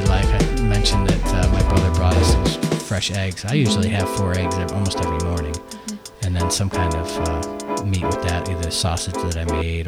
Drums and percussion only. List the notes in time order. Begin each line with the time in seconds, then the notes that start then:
0.05 kick, closed hi-hat
0.14 snare
0.23 kick, snare, closed hi-hat
0.40 snare, closed hi-hat
0.57 closed hi-hat
0.74 closed hi-hat, open hi-hat
0.83 snare
0.91 kick, closed hi-hat
1.08 snare, closed hi-hat
1.18 snare
1.26 cross-stick, closed hi-hat, open hi-hat
1.43 kick, closed hi-hat
1.52 snare
1.60 kick, cross-stick, closed hi-hat
1.76 snare, closed hi-hat
1.94 closed hi-hat
2.11 cross-stick, snare, closed hi-hat
2.16 snare, closed hi-hat
2.20 snare, closed hi-hat
2.28 kick, snare, closed hi-hat
2.45 snare, closed hi-hat
2.62 snare, closed hi-hat, open hi-hat
2.71 snare, closed hi-hat
2.80 closed hi-hat, crash
2.97 closed hi-hat
3.14 closed hi-hat
3.31 closed hi-hat
3.48 closed hi-hat
3.66 closed hi-hat
3.83 closed hi-hat
4.00 closed hi-hat
4.17 closed hi-hat
4.34 closed hi-hat
4.51 closed hi-hat
4.69 closed hi-hat
4.86 closed hi-hat
5.03 closed hi-hat
5.20 closed hi-hat
5.37 closed hi-hat
5.54 closed hi-hat
5.71 closed hi-hat
5.88 closed hi-hat
6.06 closed hi-hat
6.23 closed hi-hat
6.40 closed hi-hat
6.57 closed hi-hat
6.74 closed hi-hat
6.91 closed hi-hat
7.09 closed hi-hat
7.26 closed hi-hat
7.43 closed hi-hat
7.60 closed hi-hat
7.77 closed hi-hat
7.94 closed hi-hat
8.12 closed hi-hat
8.29 closed hi-hat
8.46 closed hi-hat
8.63 closed hi-hat
8.80 closed hi-hat
8.97 closed hi-hat
9.14 closed hi-hat
9.32 closed hi-hat
9.49 closed hi-hat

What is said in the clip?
like. I mentioned that uh, my brother brought us those fresh eggs. I usually Mhm. have four eggs almost every morning, Mhm. And then some kind of uh, meat with that, either sausage that I made